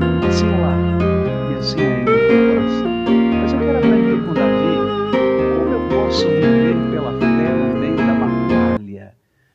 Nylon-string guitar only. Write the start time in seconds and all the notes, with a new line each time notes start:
Already playing: C3 E3 A#3 C#4
0.22 F3 G#3 D#4 G4
1.00 G#3 D#4
1.26 C3
1.77 G#3 D#4 G4
2.29 A#3 C#4 G#4 C5
3.06 A#3 C#4 G4
3.32 D#3
3.82 A#3 C#4 G4
4.35 G#3 C4 A#4
5.13 C4 G4 A#4
5.39 D#3
5.90 C4 G4 A#4
6.42 C3 A#3 E4 G#4
7.21 A#3 E4 G#4
7.46 C3
7.97 A#3 E4 G#4
8.49 F3 A#3 D#4 G#4